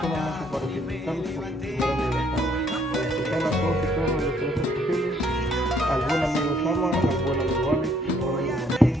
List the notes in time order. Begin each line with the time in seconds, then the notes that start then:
0.02 F#3 F#4
0.59 C#4 F#4 A#4
1.19 C#4 F#4 A#4
1.79 B1 B3 D#4 G#4, riq
2.12 A#4
2.36 B4 C#5 D#5, riq
2.67 C#5, riq
2.93 B4 C#5 D#5, riq
3.03 B4
3.11 B4
3.18 B4
3.25 B4
3.33 B4
3.40 B4
3.50 F#1 F#3 F#4 A#4, riq
4.06 F#4 G#4 A#4, riq
4.38 riq
4.64 F#4 G#4 A#4, riq
5.20 B1 B3 F#4 A#4, riq
5.51 B4
5.71 F5
5.77 A#4 B4 D#5, riq
6.07 F5, riq
6.34 D4 A#4 B4 D#5, riq
6.47 D#4
6.92 F#1 F#3 F#4 A#4, riq
7.02 A#4
7.11 A#4
7.19 A#4
7.27 A#4
7.34 A#4
7.40 A#4
7.49 F#4 A#4 C#5, riq
7.55 A#4
7.63 A#4
8.07 F#3 F4 A#4 C#5, riq
8.69 B1 B3 D#4 B4, riq